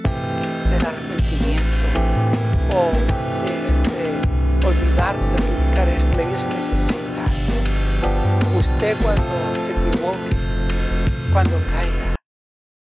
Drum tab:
RD |x-x-x---x-x-x-x-|x-x-xxx-x-x-x-x-|x-x-x---x-x-x-x-|x-x-xxx-x-x-x-x-|
HH |------o---------|----------------|------o---------|----------------|
SD |----o--o----o--o|----o-------o---|----o--o----o--o|----o-------o---|
BD |o-----o------o--|o-----o---o-----|o-----o------o--|o-----o---o-----|